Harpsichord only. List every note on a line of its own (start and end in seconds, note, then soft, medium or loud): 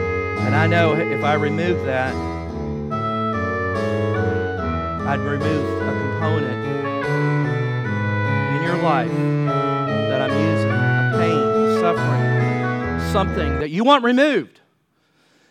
0.00 0.32 F#2 medium
0.36 0.75 G#2 medium
0.36 0.67 B3 soft
0.36 0.98 E4 soft
0.79 1.17 A2 medium
1.21 1.60 G#2 medium
1.21 1.64 B3 soft
1.64 2.03 F#2 soft
2.06 2.45 E2 medium
2.06 2.37 B3 soft
2.06 2.68 E4 soft
2.49 2.88 D2 medium
2.92 3.30 A2 medium
3.33 3.71 F#2 medium
3.75 4.12 G#2 medium
3.75 4.34 A3 soft
3.75 4.35 C#4 soft
3.75 4.35 E4 medium
4.16 4.54 F#2 medium
4.58 4.95 E2 medium
4.99 5.36 G#2 medium
5.40 5.77 F#2 medium
5.40 5.99 A3 medium
5.40 5.99 C#4 soft
5.40 6.00 E4 soft
5.81 6.18 G#2 medium
6.22 6.59 A2 medium
6.63 7.00 C#3 medium
7.03 7.41 D3 medium
7.03 7.62 D4 soft
7.03 7.62 F#4 medium
7.44 7.81 B2 medium
7.84 8.21 G#2 medium
8.25 8.62 C#3 medium
8.66 9.03 E3 medium
8.66 9.24 D4 medium
8.66 9.25 E4 medium
9.07 9.44 D3 medium
9.48 9.84 C#3 medium
9.88 10.25 A2 medium
10.30 10.67 G#2 medium
10.30 10.89 C#4 medium
10.30 10.90 E4 medium
10.71 11.09 B2 medium
11.13 11.50 A2 medium
11.13 11.53 A3 soft
11.13 11.93 C#4 medium
11.13 11.93 F#4 medium
11.54 11.92 A3 medium
11.96 12.35 B2 medium
11.96 12.79 A3 soft
11.96 12.79 D#4 medium
11.96 12.80 F#4 soft
12.40 12.79 B3 medium
12.83 13.23 E2 medium
13.28 13.61 D#2 medium